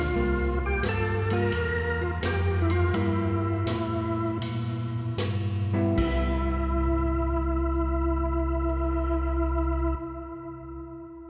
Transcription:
Already playing: D2 G#3 C4 D4 F4
0.14 C2 G3 A#3 F4
0.66 G4
0.83 G2, snare, hi-hat pedal, ride
0.89 A4
1.30 G3 A#3 F4 A#4, ride
1.52 E2, ride
2.01 F4
2.23 F2 G4, snare, hi-hat pedal, ride
2.62 E4
2.70 F4, ride
2.93 G2 G3 A#3 E4, ride
3.66 A2, snare, hi-hat pedal, ride
4.41 A#2, ride
5.17 G2, snare, hi-hat pedal, ride
5.73 G3 B3 E4
5.95 C2 G3 E4, kick, crash
6.02 B3
6.08 E4
6.52 cymbal swell

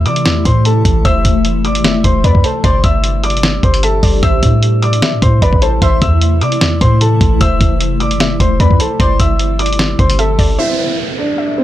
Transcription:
Already playing: C3 E3 A3 E4 E5
0.06 C3 D5 D6, closed hi-hat
0.16 closed hi-hat
0.26 E2, snare, closed hi-hat
0.45 A2 C5 C6, kick, closed hi-hat
0.65 A4 A5, closed hi-hat
0.85 A1, kick, closed hi-hat
1.05 F1 F3 C5 E5 E6, kick, closed hi-hat
1.25 F1, kick, closed hi-hat
1.45 closed hi-hat
1.65 G1 D5 D6, closed hi-hat
1.75 closed hi-hat
1.84 F1 E5, snare, closed hi-hat
2.04 F1 C5 C6, kick, closed hi-hat
2.24 F2 B4 D5 B5, kick, closed hi-hat
2.35 kick
2.44 A4 C5 A5, closed hi-hat
2.64 G1 G3 D4 G4 C5 D5 C6, kick, closed hi-hat
2.84 G1 E5 E6, kick, closed hi-hat
3.04 closed hi-hat
3.24 D5 D6, closed hi-hat
3.30 closed hi-hat
3.37 closed hi-hat
3.43 snare, closed hi-hat
3.63 G1 C5 C6, kick, closed hi-hat
3.74 closed hi-hat
3.83 A4 E5 A5, closed hi-hat
4.03 G1 D5, kick, open hi-hat
4.23 A1 C3 E3 A3 E4 C5 E5 E6, kick, closed hi-hat
4.43 A2, kick, closed hi-hat
4.63 closed hi-hat
4.82 D5 D6, closed hi-hat
4.93 closed hi-hat
5.02 E3 E5, snare, closed hi-hat
5.13 A2
5.22 A2 C5 C6, kick, closed hi-hat
5.42 A1 B4 D5 B5, kick, closed hi-hat
5.53 kick
5.62 A4 C5 A5, closed hi-hat
5.82 A1 C5 E5 C6, kick, closed hi-hat
6.02 E2 E5 E6, kick, closed hi-hat
6.21 closed hi-hat
6.41 C3 D5 D6, closed hi-hat
6.52 closed hi-hat
6.61 E2, snare, closed hi-hat
6.81 A2 C5 C6, kick, closed hi-hat
7.01 A4 A5, closed hi-hat
7.21 A1, kick, closed hi-hat
7.41 F1 F3 C5 E5 E6, kick, closed hi-hat
7.61 F1, kick, closed hi-hat
7.80 closed hi-hat
8.00 G1 D5 D6, closed hi-hat
8.11 closed hi-hat
8.20 F1 E5, snare, closed hi-hat
8.40 F1 C5 C6, kick, closed hi-hat
8.60 F2 B4 D5 B5, kick, closed hi-hat
8.71 kick
8.80 A4 C5 A5, closed hi-hat
9.00 G1 D3 G3 C4 G4 C5 D5 C6, kick, closed hi-hat
9.20 G1 E5 E6, kick, closed hi-hat
9.39 closed hi-hat
9.59 D5 D6, closed hi-hat
9.66 closed hi-hat
9.73 closed hi-hat
9.79 snare, closed hi-hat
9.99 G1 C5 C6, kick, closed hi-hat
10.10 closed hi-hat
10.19 A4 E5 A5, closed hi-hat
10.39 G1 D5, kick, open hi-hat
10.59 E4 C5 E5, downlifter
11.18 D4 D5
11.38 E5
11.58 C4 C5

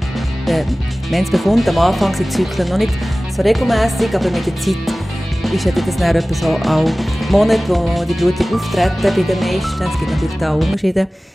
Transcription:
0.02 C2 C3, kick, closed hi-hat
0.15 snare
0.24 C3, kick, closed hi-hat
0.46 C3, snare, closed hi-hat
0.59 closed hi-hat
0.68 kick, closed hi-hat
0.80 B2, kick
0.91 closed hi-hat
1.03 E3, closed hi-hat
1.13 closed hi-hat
1.34 snare, closed hi-hat
1.48 G1
1.57 C3, open hi-hat
1.69 E3
1.78 kick, closed hi-hat
1.91 E3, snare
2.01 C3, snare, closed hi-hat
2.24 open hi-hat
2.35 snare, closed hi-hat
2.45 C2 G3
2.57 open hi-hat
2.67 closed hi-hat
2.80 E3
2.89 B2, kick, closed hi-hat
3.01 snare
3.11 kick, closed hi-hat
3.24 F#3
3.55 C2 C3, kick, closed hi-hat
3.68 snare
3.77 C3, kick, closed hi-hat
3.99 C3, snare, closed hi-hat
4.12 closed hi-hat
4.21 snare, closed hi-hat
4.34 B2, snare, closed hi-hat
4.43 closed hi-hat
4.56 E3, closed hi-hat
4.66 closed hi-hat
4.87 snare, closed hi-hat
5.00 G1
5.10 C3
5.22 E3
5.32 kick, closed hi-hat
5.44 E3, snare, closed hi-hat
5.54 C3, closed hi-hat
5.66 kick, closed hi-hat
5.76 snare, closed hi-hat
5.98 C2 G3, kick, closed hi-hat
6.11 kick
6.20 closed hi-hat
6.33 E3
6.42 C2 B2, closed hi-hat
6.64 snare, closed hi-hat
6.77 F#3
6.86 snare, closed hi-hat
6.98 snare, closed hi-hat
7.08 D2 D3, kick, closed hi-hat
7.21 snare
7.30 D3, kick, closed hi-hat
7.52 D3, snare, closed hi-hat
7.65 closed hi-hat
7.74 kick, closed hi-hat
7.87 C#3, kick
7.96 closed hi-hat
8.09 F#3, closed hi-hat
8.18 closed hi-hat
8.40 snare, closed hi-hat
8.53 A1 D6
8.62 D3, open hi-hat
8.75 F#3
8.84 F#6, kick, closed hi-hat
8.97 F#3, snare
9.07 D3, snare, closed hi-hat
9.29 open hi-hat
9.42 snare, closed hi-hat
9.51 D2 A3
9.64 E6, open hi-hat
9.72 E6, closed hi-hat
9.86 F#3 B5
9.94 C#3 B5, kick, closed hi-hat
10.07 snare
10.17 kick, closed hi-hat
10.30 F#3
10.61 D2 D3, kick, closed hi-hat

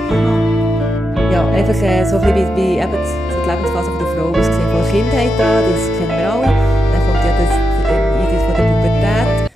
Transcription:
Already playing: D3 G3 F4
0.09 A1 A2 E4 A4
0.13 D4 E4
0.45 A3
0.80 D3 D4
1.16 A1 A2 C#4 E4 A4 C#5
1.52 A3
1.88 E3 E5
2.23 D2 A3 F4 A4 C5 F5
2.59 C4
2.94 D5
3.29 E2 C5
3.64 F2 A#4
3.99 G2 C5
4.34 A1 A2 A3 E4 A4 C#5
4.71 C#4
5.06 A3
5.39 E3 C#4 E4 A4 C#5
5.76 A3
6.09 C#4 E5
6.43 G1 G2 E3 G3 E4 G4 G5
6.47 G4 A#4 E5
7.15 G3 F5
7.50 E3 E4 G5
7.85 G3 E5
7.89 G4 A#4
8.23 E4 A#4
8.55 A1 A2 A4 E5
8.59 A3 A4
8.95 D4
9.26 G3 D5

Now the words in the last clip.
Aha. Ja, einfach äh, so ein bisschen wie, wie eben so die Lebensphase von der Frau ausgesehen. Von der Kindheit an, das kennen wir alle. Dann kommt ja das ähm, Eintritt von der Pubertät,